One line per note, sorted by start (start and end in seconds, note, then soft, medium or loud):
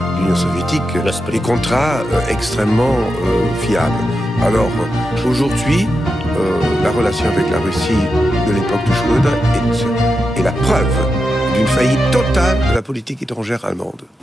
0.00 1.31 F1 soft
0.00 1.31 F2 soft
0.00 1.31 F3 soft
0.00 3.14 F3 soft
0.00 0.38 C4 soft
0.00 0.58 D#4 soft
0.00 0.19 F4 soft
0.00 1.32 A4 soft
0.00 0.19 A4 soft
0.00 0.19 C5 soft
0.00 1.35 D#5 soft
0.00 1.17 D#5 soft
0.00 1.32 F5 soft
0.00 0.96 A5 soft
0.00 0.35 C6 soft
0.00 1.31 C6 soft
0.20 0.39 D#4 soft
0.20 0.78 C5 soft
0.20 0.39 C5 soft
0.38 1.56 C4 soft
0.38 0.58 F4 soft
0.38 0.58 A4 soft
0.38 0.46 C6 soft
0.58 0.78 D#4 soft
0.58 1.56 D#4 soft
0.58 0.78 C5 soft
0.58 0.96 G5 soft
0.78 0.96 F4 soft
0.78 0.96 A4 soft
0.78 1.34 C5 soft
0.96 1.16 D#4 soft
0.96 1.16 C5 soft
0.96 1.54 A5 soft
0.96 1.56 A5 soft
1.15 1.35 F4 soft
1.15 1.35 A4 soft
1.15 1.57 D#5 soft
1.36 3.61 A#2 soft
1.36 1.55 D#4 soft
1.36 1.56 C5 soft
1.36 1.55 C5 soft
1.41 3.66 D4 soft
1.45 3.77 F4 soft
1.50 3.74 A#4 soft
1.50 1.72 D5 medium
1.50 1.72 F5 medium
1.55 1.62 A#1 medium
1.55 1.63 A#2 soft
1.55 1.63 F4 medium
1.55 6.02 A#5 soft
1.74 1.81 A#1 soft
1.74 1.82 A#2 soft
1.74 1.92 D#4 medium
1.74 1.82 A#4 soft
1.74 1.82 D5 soft
1.92 2.11 F4 medium
2.11 2.19 A#1 medium
2.11 2.20 A#2 medium
2.11 2.39 G4 medium
2.11 2.29 D5 medium
2.11 2.29 F5 medium
2.31 2.38 A#1 soft
2.31 2.39 A#2 soft
2.31 2.39 A#4 soft
2.31 2.38 D5 soft
2.40 2.49 F4 medium
2.49 2.57 A#1 soft
2.49 2.58 A#2 soft
2.49 2.68 G4 medium
2.49 2.58 D5 soft
2.68 2.75 A#1 medium
2.68 2.77 A#2 medium
2.68 2.96 F4 medium
2.68 2.85 D5 medium
2.68 2.85 F5 medium
2.86 2.95 A#1 soft
2.86 2.95 A#2 soft
2.86 2.95 A#4 soft
2.86 2.94 D5 soft
2.96 3.05 G4 medium
3.04 3.14 A#1 soft
3.04 3.14 A#2 soft
3.04 3.24 G#4 medium
3.04 3.13 D5 soft
3.23 3.32 A#1 medium
3.23 3.32 A#2 medium
3.23 3.42 A#4 medium
3.23 3.41 D5 soft
3.23 3.41 F5 medium
3.43 3.51 A#1 soft
3.43 3.50 A#2 soft
3.43 3.61 F4 medium
3.43 3.51 A#4 soft
3.43 3.51 D5 soft
3.60 3.69 A#1 soft
3.60 3.69 A#2 soft
3.60 5.98 A#2 soft
3.60 3.81 G#4 medium
3.60 3.69 D5 soft
3.67 6.01 D4 soft
3.71 6.03 G4 soft
3.76 4.32 A#2 medium
3.76 6.00 A#4 soft
3.80 3.88 A#1 medium
3.80 3.88 A#2 medium
3.80 4.09 G4 medium
3.80 3.98 D5 medium
3.80 3.98 G5 medium
3.99 4.06 A#1 soft
3.99 4.08 A#2 soft
3.99 4.08 A#4 soft
3.99 4.07 D5 soft
4.08 4.17 G#4 medium
4.18 4.35 G4 medium
4.36 4.44 A#1 medium
4.36 4.44 A#2 medium
4.36 4.55 G4 medium
4.36 4.53 D5 medium
4.36 4.55 G5 medium
4.54 4.63 A#1 soft
4.54 4.63 A#2 soft
4.54 4.74 F4 medium
4.54 4.62 A#4 soft
4.54 4.62 D5 soft
4.72 4.81 A#1 soft
4.72 4.81 A#2 soft
4.72 4.93 D#4 medium
4.72 4.80 D5 medium
4.92 4.99 A#1 medium
4.92 4.99 A#2 medium
4.92 5.86 D4 medium
4.92 5.10 D5 medium
4.92 5.10 G5 medium
5.10 5.18 A#1 soft
5.10 5.19 A#2 soft
5.10 5.19 A#4 soft
5.10 5.19 D5 soft
5.29 5.38 A#1 soft
5.29 5.38 A#2 soft
5.29 5.38 D5 soft
5.49 5.56 A#1 medium
5.49 5.57 A#2 medium
5.49 5.66 D5 medium
5.49 5.67 G5 medium
5.67 5.75 A#1 soft
5.67 5.76 A#2 soft
5.67 5.76 A#4 soft
5.67 5.75 D5 medium
5.86 5.94 A#1 soft
5.86 5.95 A#2 soft
5.86 8.23 D#3 medium
5.86 5.95 D5 soft
5.92 8.25 D#4 soft
5.96 8.27 F#4 soft
6.01 6.12 D#2 medium
6.01 8.25 A#4 soft
6.01 6.23 D#5 medium
6.01 6.22 F#5 medium
6.05 6.13 D#3 medium
6.05 6.13 F4 medium
6.05 10.50 A#5 medium
6.24 6.32 D#2 soft
6.24 6.32 D#3 soft
6.24 6.43 D#4 medium
6.24 6.33 A#4 soft
6.24 6.33 D#5 soft
6.42 6.61 F4 medium
6.61 6.69 D#2 medium
6.61 6.69 D#3 medium
6.61 6.90 F#4 medium
6.61 6.79 D#5 medium
6.61 6.79 F#5 medium
6.81 6.89 D#2 soft
6.81 6.89 D#3 soft
6.81 6.89 A#4 soft
6.81 6.88 D#5 soft
6.92 6.95 F4 medium
6.99 7.08 D#2 soft
6.99 7.07 D#3 soft
6.99 7.08 F#4 medium
6.99 7.08 D#5 medium
7.18 7.25 D#2 medium
7.18 7.27 D#3 medium
7.18 7.47 F4 medium
7.18 7.36 D#5 medium
7.18 7.36 F#5 medium
7.37 7.45 D#2 soft
7.37 7.45 D#3 soft
7.37 7.46 A#4 soft
7.37 7.46 D#5 medium
7.48 7.57 F#4 medium
7.56 7.64 D#2 soft
7.56 7.63 D#3 soft
7.56 7.75 G#4 medium
7.56 7.65 D#5 medium
7.74 7.82 D#2 medium
7.74 7.82 D#3 medium
7.74 7.93 A#4 medium
7.74 7.93 D#5 medium
7.74 7.93 F#5 medium
7.93 8.00 D#2 medium
7.93 8.01 D#3 soft
7.93 8.12 D#4 medium
7.93 8.02 A#4 medium
7.93 8.02 D#5 medium
8.12 8.19 D#2 medium
8.12 10.48 A#2 medium
8.12 8.20 D#3 medium
8.12 8.30 F#4 medium
8.12 8.22 D#5 medium
8.18 10.50 D4 soft
8.22 10.52 F4 soft
8.27 8.38 A#2 medium
8.27 8.38 F4 medium
8.27 10.54 A#4 soft
8.31 8.38 A#1 medium
8.31 8.49 D5 medium
8.31 8.49 F5 medium
8.50 8.57 A#1 medium
8.50 8.57 A#2 medium
8.50 8.59 A#4 soft
8.50 8.59 D5 soft
8.59 8.68 G4 medium
8.68 8.85 F4 medium
8.86 8.95 A#1 medium
8.86 8.94 A#2 medium
8.86 9.04 F4 medium
8.86 9.05 D5 medium
8.86 9.05 F5 medium
9.04 9.14 A#1 medium
9.04 9.13 A#2 soft
9.04 9.23 D#4 medium
9.04 9.15 A#4 medium
9.04 9.15 D5 medium
9.24 9.32 A#1 medium
9.24 9.31 A#2 soft
9.24 9.42 D4 medium
9.24 9.32 D5 medium
9.42 9.51 A#1 medium
9.42 9.50 A#2 medium
9.42 10.34 A#3 medium
9.42 9.61 D5 medium
9.42 9.60 F5 medium
9.61 9.69 A#1 medium
9.61 9.68 A#2 medium
9.61 9.69 A#4 medium
9.61 9.69 D5 medium
9.80 9.87 A#1 medium
9.80 9.88 A#2 medium
9.80 9.88 D5 medium
9.97 10.06 A#1 medium
9.97 10.06 A#2 medium
9.97 10.15 D5 medium
9.97 10.15 F5 medium
10.18 10.25 A#1 medium
10.18 10.25 A#2 medium
10.18 10.26 A#4 medium
10.18 10.26 D5 medium
10.36 10.44 A#1 medium
10.36 10.44 A#2 medium
10.36 12.71 C3 medium
10.36 10.44 D5 medium
10.40 12.65 C4 medium
10.45 12.70 D#4 medium
10.50 12.76 G4 medium
10.55 11.05 C2 medium
10.55 11.05 C3 medium
10.55 10.81 G4 medium
10.55 10.63 D#5 medium
10.55 10.64 G5 medium
10.75 10.82 D#5 medium
10.75 10.82 G5 medium
10.84 10.93 A#4 medium
10.93 11.11 C5 medium
10.93 11.02 D#5 medium
10.93 11.01 G5 medium
11.11 11.60 C2 medium
11.11 11.61 C3 medium
11.11 11.66 C5 loud
11.11 11.19 D#5 medium
11.11 11.19 G5 medium
11.30 11.38 D#5 medium
11.30 11.37 G5 medium
11.48 11.56 D#5 medium
11.48 11.56 G5 medium
11.66 12.17 C2 medium
11.66 12.17 C3 medium
11.66 11.74 D#5 medium
11.66 11.95 D#5 loud
11.66 11.74 G5 medium
11.86 11.93 D#5 medium
11.86 11.94 G5 medium
11.95 12.04 D5 medium
12.04 12.42 C5 medium
12.04 12.12 D#5 medium
12.04 12.12 G5 medium
12.23 12.73 C2 medium
12.23 12.73 C3 medium
12.23 12.31 D#5 medium
12.23 12.32 G5 medium
12.42 12.50 D#5 loud
12.42 12.51 D#5 medium
12.42 12.49 G5 medium
12.62 12.76 G#2 medium
12.62 12.69 D#5 medium
12.62 12.76 F5 medium
12.62 12.70 G5 medium
12.66 12.76 C4 medium
12.71 12.76 D#4 medium